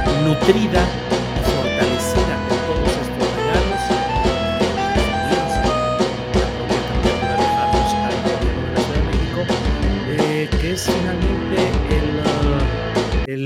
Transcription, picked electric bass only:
0.05 B1
0.41 B1
0.58 B1
0.75 B1
0.92 B1
1.10 B1
1.44 E1
1.80 E1
1.98 E1
2.15 E1
2.31 E1
2.52 E1
2.84 B1
3.21 B1
3.36 B1
3.54 B1
3.73 B1
3.90 B1
4.25 E1
4.60 E1
4.76 E1
4.95 E1
5.13 E1
5.31 C#2
5.64 B1
6.00 B1
6.17 B1
6.33 B1
6.51 B1
6.68 B1
7.02 E1
7.37 E1
7.55 E1
7.73 E1
7.91 E1
8.08 E1
8.42 E1
8.77 E1
8.95 G1
9.13 E1
9.31 E1
9.47 E1
9.66 D2
9.82 G1
10.00 E1
10.86 E1
11.22 E1
11.56 E1
11.74 G1
11.90 E1
12.09 E1
12.26 E1
12.42 D2
12.59 A1
13.12 E1

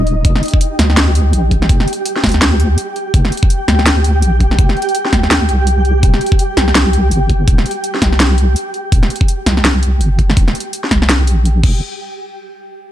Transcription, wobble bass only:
Already playing: D#1
0.25 F1
0.79 D2
1.33 A#1
1.69 F1
2.24 D2
3.14 F1
3.68 D2
4.23 A#1
4.59 F1
5.13 D2
5.49 C2
6.03 D#1
6.57 C2
7.11 G1
7.48 D#1
8.02 C2
8.92 D#1
9.46 C2
10.01 G1
10.37 D#1
10.91 C2
11.27 A#1
11.63 F1

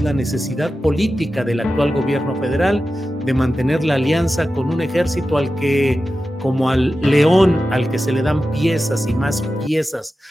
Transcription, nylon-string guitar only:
Already playing: A2 C4 E4 G4 B4
1.64 A3 D4 F#4
1.69 G4 B4
7.03 A2 C4 E4
7.08 G4 B4

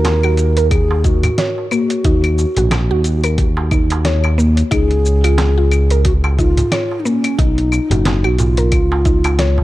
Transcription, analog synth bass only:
Already playing: D#2
2.04 D#2
2.57 A#1
2.91 D#2
4.72 C#2
7.39 B1
7.90 F#1
8.24 B1
8.72 C#2

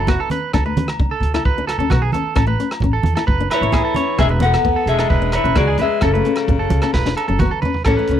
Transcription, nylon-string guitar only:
0.08 B3
0.31 C#4
0.54 D4
0.66 A3
0.77 C#4
1.00 D4
1.34 E4
1.58 D4
1.80 C#4
1.92 B3
2.15 C#4
2.36 C#4
2.47 A3
2.60 C#4
2.84 C#4
3.17 E4
3.40 D4
3.63 muted nylon-string guitar stroke
3.73 B3
3.96 C#4
4.18 B3
4.29 G#3
4.41 B3
4.65 B3
4.99 E4
5.22 D4
5.45 C#4
5.56 B3
5.79 C#4
6.01 C#4
6.15 A3
6.26 C#4
6.49 C#4
6.83 C#4
7.06 D4
7.29 C#4
7.42 B3
7.65 C#4
7.87 C#4
7.99 A3
8.11 C#4

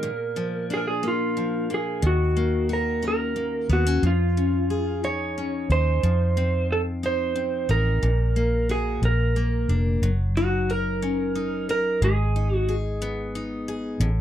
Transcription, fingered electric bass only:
2.03 D#2
3.69 D#2
4.03 F2
5.69 D#2
6.03 F2
7.69 A1
8.03 A#1
9.02 A#1
9.69 F1
10.02 F#1
12.02 G#1
14.00 A1

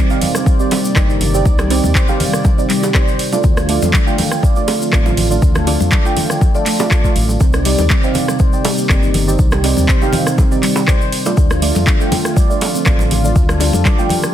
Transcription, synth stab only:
0.10 C4 D#4 G4 F5
0.60 C4 D#4 G4 D5
0.96 C4 D#4 G4 D5
1.34 C4 D#4 G4 D5
1.71 C4 D#4 G4 D5
2.09 C4 D#4 G4 F5
2.58 C4 D#4 G4 D5
2.94 C4 D#4 G4 D5
3.32 A3 D4 F4 D5
3.69 A3 D4 F4 D5
4.07 A3 D4 F4 G5
4.56 A3 D4 F4 D5
4.93 A3 D4 F4 D5
5.31 A3 D4 F4 D5
5.67 A3 D4 F4 D5
6.05 A3 D4 F4 G5
6.55 A3 D4 F4 D5
6.80 A3 D4 F4 D5
7.04 A3 D4 F4 D5
7.65 C4 D#4 G4 D5
8.04 C4 D#4 G4 F5
8.53 C4 D#4 G4 D5
8.90 C4 D#4 G4 D5
9.28 C4 D#4 G4 D5
9.64 C4 D#4 G4 D5
10.02 C4 D#4 G4 F5
10.52 C4 D#4 G4 D5
10.88 C4 D#4 G4 D5
11.26 A3 D4 F4 D5
11.62 A3 D4 F4 D5
12.00 A3 D4 F4 G5
12.50 A3 D4 F4 D5
12.86 A3 D4 F4 D5
13.24 A3 D4 F4 D5
13.61 A3 D4 F4 D5
13.98 A3 D4 F4 G5

